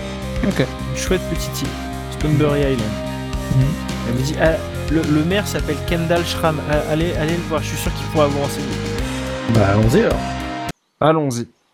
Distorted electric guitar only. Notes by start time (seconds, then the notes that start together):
Already playing: C3 G3 C4
0.78 C3 G3 C4
2.18 C3 G3 C4
3.03 C3 G3 C4
4.44 F2 C3 F3
5.30 F2 C3 F3
6.72 G#2 D#3 G#3
7.57 G#2 D#3 G#3
8.96 C3 G3 C4
9.53 C3 G3 C4
9.67 G3 C4
9.82 muted distorted electric guitar stroke
9.96 G3 C4
10.11 C3 G3 C4
10.26 G3 C4
10.39 C3 G3 C4